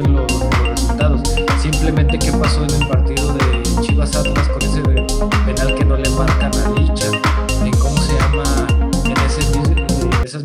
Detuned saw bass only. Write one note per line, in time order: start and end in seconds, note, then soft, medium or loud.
0.29 0.37 A#1 loud
0.41 0.56 A#1 medium
0.77 0.92 A#1 loud
1.25 1.40 F1 medium
1.73 1.88 G#1 medium
2.21 2.29 A#1 medium
2.33 2.48 A#1 loud
2.69 2.84 A#1 loud
3.17 3.32 A#1 medium
3.65 3.80 A#1 medium
4.13 4.21 G#1 loud
4.25 4.40 G#1 loud
4.61 4.76 G#1 loud
5.09 5.24 D#1 medium
5.57 5.72 F#1 medium
6.05 6.13 G#1 medium
6.17 6.32 G#1 loud
6.53 6.68 G#1 loud
7.01 7.16 G#2 loud
7.49 7.64 G#1 loud
7.97 8.05 A#1 loud
8.09 8.24 A#1 loud
8.45 8.60 A#1 loud
8.93 9.08 F1 medium
9.41 9.56 G#1 medium
9.89 9.97 A#1 medium
10.01 10.16 A#1 medium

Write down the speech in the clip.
en, los resultados. Simplemente qué pasó en el partido de Chivas Atlas con ese penal que no le marcan a Licha, en cómo se llama, en, ese, en esas